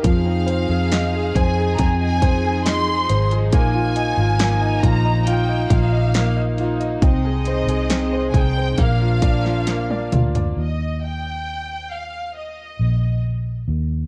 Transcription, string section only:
\new Staff \with { instrumentName = "String section" } { \time 4/4 \key bes \mixolydian \tempo 4 = 68 << { <ees' aes'>1 | bes1 | aes2 <bes d'>2 | r1 | } \\ { f1~ | f1 | c2 f2 | r1 | } >> }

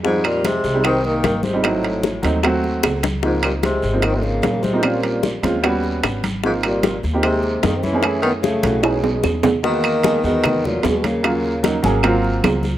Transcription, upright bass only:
\new Staff \with { instrumentName = "Upright bass" } { \clef bass \time 4/4 \key aes \major \tempo 4 = 150 f,4. c,4. aes,,4~ | aes,,4. ees,4. des,4~ | des,4. aes,,4. bes,,4~ | bes,,4. ees,4. aes,,4~ |
aes,,4. ees,4. ges,4~ | ges,4. ces,4. fes,4~ | fes,4. e,4. dis,4~ | dis,4. aes,,4. des,4 | }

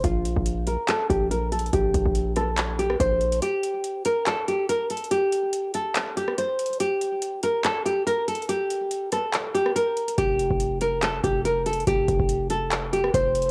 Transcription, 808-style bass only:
\new Staff \with { instrumentName = "808-style bass" } { \clef bass \time 4/4 \key f \mixolydian \tempo 4 = 142 bes,,8. bes,,4 r8. bes,,4. | bes,,8 bes,,16 bes,,2~ bes,,16 bes,,4 | r1 | r1 |
r1 | r1 | f,,8. f,,4.~ f,,16 f,,4. | f,,8 f,,16 f,,2~ f,,16 f,,4 | }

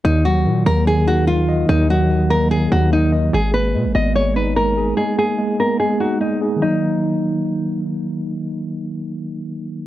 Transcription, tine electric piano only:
\new Staff \with { instrumentName = "Tine electric piano" } { \clef bass \time 4/4 \key ees \minor \tempo 4 = 146 ees8 ges8 ees8 bes8 ees8 ees'8 ees8 ees''8 | ees8 ges8 ees8 bes8 ees8 ees'8 ees8 ees''8 | aes8 bes8 aes8 ces'8 aes8 ees'8 aes8 aes'8 | aes8 bes8 aes8 ces'8 aes8 ees'8 aes8 aes'8 |
<ees ges bes ees'>1~ | <ees ges bes ees'>1 | }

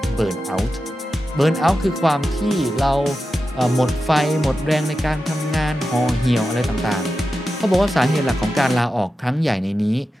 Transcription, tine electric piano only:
\new Staff \with { instrumentName = "Tine electric piano" } { \time 4/4 \key f \minor \tempo 4 = 109 <c' e' bes'>4. r4 <c' e' bes'>4 r8 | <ees' f' aes'>4. r4 <ees' f' aes'>4 <des' ees' g'>8~ | <des' ees' g'>4 r4. <des' ees' g'>4 r8 | <c' g' aes'>4. r4 <c' g' aes'>4 r8 | }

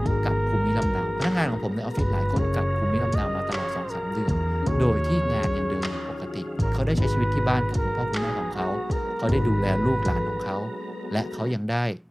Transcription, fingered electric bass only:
\new Staff \with { instrumentName = "Fingered electric bass" } { \clef bass \time 6/8 \key aes \mixolydian \tempo 4. = 52 aes,,2~ aes,,8 g,,8 | ges,,2 bes,,8 fes,8 | ees,2~ ees,8 a,,8 | aes,,2 ces,8 a,,8 |
aes,,4. r4. | }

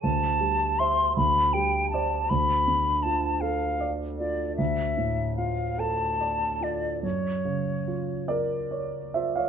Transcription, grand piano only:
\new Staff \with { instrumentName = "Grand piano" } { \time 6/8 \key d \mixolydian \tempo 4. = 51 << { r2. | r2. | r2. | r4. <ais' d''>4 <c'' e''>16 <cis'' eis''>16 | } \\ { d,8 g8 <c'' e''>8 d,8 g8 <c'' d''>8 | d,8 d8 f'8 a'8 d''8 f'8 | d,8 a,8 f'8 a'8 d''8 f'8 | fis,8 cis8 eis'4 cis''8 eis'8 | } >> }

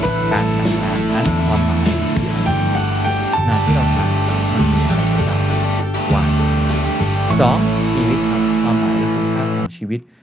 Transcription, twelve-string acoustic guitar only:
\new Staff \with { instrumentName = "Twelve-string acoustic guitar" } { \time 4/4 \key a \mixolydian \tempo 4 = 99 <a, d a d' e' a'>8 <a d' e' a'>8 <a d' e' a'>8 <a d' e' a'>8 <a, d a d' e' a'>8 <a d' e' a'>8 <a d' e' a'>8 <a d' e' a'>8 | <g d' g' a'>8 <d' g' a'>8 <g d' g' a'>8 <d' g' a'>8 <g d' g' a'>8 <d' g' a'>8 <g d' g' a'>8 <d' g' a'>8 | <g d' g' a'>8 <d' g' a'>8 <g d' g' a'>8 <d' g' a'>8 <g d' g' a'>8 <d' g' a'>8 <g d' g' a'>8 <d' g' a'>8 | <a, e a cis' e' a'>1 | }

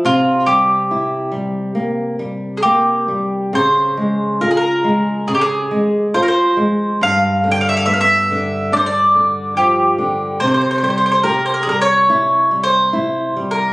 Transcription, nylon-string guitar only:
\new Staff \with { instrumentName = "Nylon-string guitar" } { \clef bass \time 4/4 \key c \phrygian \tempo 4 = 70 c8 g8 e'8 g8 bes8 g8 bes8 g8 | des8 aes8 f'8 aes8 des8 aes8 f'8 aes8 | g,8 d8 b8 d8 d'8 d8 f8 d8 | c8 g8 g'8 g8 e'8 g8 e'8 g8 | }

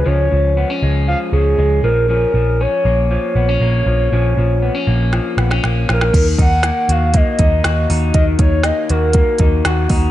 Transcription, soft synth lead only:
\new Staff \with { instrumentName = "Soft synth lead" } { \time 4/4 \key ees \minor \tempo 4 = 119 des''4. r8 f''8 aes'4 bes'8 | bes'4 des''4 des''2~ | des''2. r8 bes'8 | bes'8 ges''4 f''8 ees''2 |
ees''8 des''8 ees''8 bes'4. r4 | }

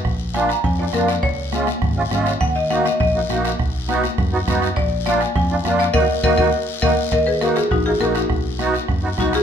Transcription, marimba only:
\new Staff \with { instrumentName = "Marimba" } { \time 4/4 \key ees \minor \tempo 4 = 204 r4 aes''8 bes''8 aes''8 d''8 bes'8 d''8 | des''2. r4 | ges''8 ees''8 ges''8 ees''8 ees''2~ | ees''4 r2. |
d''4 d''8 aes''8 aes''4. d''8 | <bes' ees'' ges''>8 r8 <bes' ees'' ges''>8 <bes' ees'' ges''>8 r4 <bes' ees'' ges''>8 r8 | <bes' ees''>8 <aes' ces''>8 <ges' bes'>8 <f' aes'>8 <ees' ges'>8 <f' aes'>8 <ges' bes'>8 <ees' ges'>8~ | <ees' ges'>4. r4. <dis' fis'>8 <f' aes'>8 | }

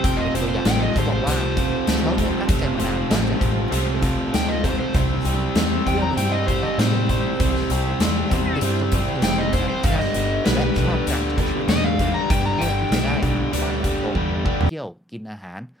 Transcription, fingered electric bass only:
\new Staff \with { instrumentName = "Fingered electric bass" } { \clef bass \time 4/4 \key c \major \tempo 4 = 98 f,,8 f,,8 a,,8 a,,8 c,4 d,4 | f,,8 f,,8 a,,8 a,,8 c,4 d,4 | c,8 c,8 e,8 e,8 g,4 a,4 | c,8 c,8 e,8 e,8 g,4 f,,4 |
g,,8 g,,8 b,,8 b,,8 d,4 e,4 | g,,8 g,,8 b,,8 b,,8 d,4 e,4 | }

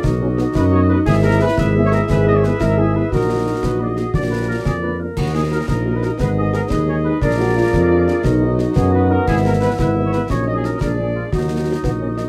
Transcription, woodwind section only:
\new Staff \with { instrumentName = "Woodwind section" } { \time 6/8 \key ees \minor \tempo 4. = 117 << { dis''4. dis''4. | e''4. e''4. | e''2. | ees''2. |
d''4. d''4 r8 | ees''4. ees''4. | ees''4. ees''4. | d''2. |
dis''2. | e''4. e''4. | ees''4. d''4. | ees''2. | } \\ { fis'4. fis'4. | gis'4. gis'4. | gis'2. | ges'2 aes'4 |
bes'4. bes'4 r8 | bes'4. bes'4. | aes'4. aes'4. | aes'2. |
fis'2. | e'4. e'4. | ges'4. aes'4. | ges'2. | } >> }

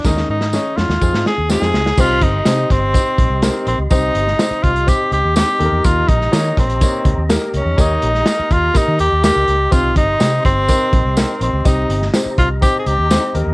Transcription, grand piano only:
<<
  \new Staff \with { instrumentName = "Grand piano" } { \time 4/4 \key c \phrygian \tempo 4 = 124 <des' ees' aes' bes'>8 r8 <des' ees' aes' des''>8 r8 <c' ees' f' aes'>8 r8 <c' ees' f' g'>8 r8 | <c' ees' g' c''>8 r8 <c' ees' g' c''>8 r8 <c' ees' g' c''>8 r8 <c' ees' g' bes'>8 r8 | <c' ees' g' c''>8 r8 <c' ees' g' c''>8 r8 <c' ees' g' c''>8 r8 <c' ees' g' c''>8 <bes ees' g' a' bes'>8~ | <bes ees' g' a' bes'>8 r8 <bes ees' g' des''>8 r8 <bes ees' g' des''>8 r8 <bes ees' g' bes'>8 r8 |
<bes ees' g' des''>8 r8 <bes ees' g' bes'>8 r8 <bes ees' g' bes'>8 r8 <bes ees' g' bes'>8 r8 | <c' ees' g' c''>8 r8 <c' ees' g' c''>8 r8 <c' ees' g' bes'>8 r8 <c' ees' g' bes'>8 r8 | <c' ees' g' ees''>8 r8 <c' ees' g' c''>8 r8 <c' ees' g' c''>8 r8 <c' ees' g' c''>8 <bes ees' g' bes'>8 | }
  \new Staff \with { instrumentName = "Grand piano" } { \clef bass \time 4/4 \key c \phrygian ees4. r2 r8 | c4. r2 r8 | c4. r2 ees8~ | ees4 r2 r8 ees8~ |
ees4 r2. | c4. r2 r8 | c4. r2 ees8 | }
>>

